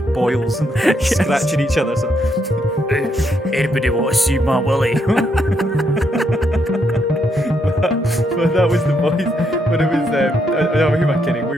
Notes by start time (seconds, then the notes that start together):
0.07 D#2 A#4
0.21 G3
0.34 A#2
0.48 A#2
0.54 D5
0.61 D#3 C5
0.75 A#2
0.88 A#3
1.02 D#2
1.15 G2 D5
1.28 G3
1.42 D#3
1.56 D3
1.69 D#2 C5
1.82 A#3
1.96 A#2
2.09 D#2
2.23 D#2
2.37 G3
2.50 A#2 A#4
2.64 A#2
2.77 D#3 G4
2.91 A#2
3.04 A#3
3.18 D#2
3.24 D5
3.31 G2 C5
3.45 G3
3.58 D#3
3.72 D3
3.85 D#2 A#4
3.99 A#3
4.12 A#2
4.26 D#2
4.32 C5
4.39 D#2 A#4
4.53 G3
4.66 A#2
4.80 A#2
4.93 D#3 G4
5.07 A#2
5.20 A#3
5.34 D#2
5.47 G2
5.61 G3
5.74 D#3
5.88 D3
6.01 D#2 A#4
6.15 A#3
6.28 A#2
6.42 D#2
6.55 D#2
6.69 G3
6.82 A#2
6.96 A#2
7.09 D#3 D#5
7.23 A#2
7.36 D3
7.50 D#3
7.63 G2
7.77 G2
7.91 A#3
8.04 A#2
8.18 A#2 A#4
8.31 F4
8.45 F3
8.58 A#2
8.72 A#2 D5
8.85 D3
8.99 F3
9.12 F3
9.26 A#3 D#5
9.39 F3
9.53 F4
9.66 A#2
9.79 D#3 F5
9.93 D4
10.07 A#3
10.20 G#3
10.34 A#2 D#5
10.47 F4
10.61 F3
10.74 A#2
10.88 A#2
11.01 D3
11.15 F3 D5
11.28 F3
11.42 A#3 A#4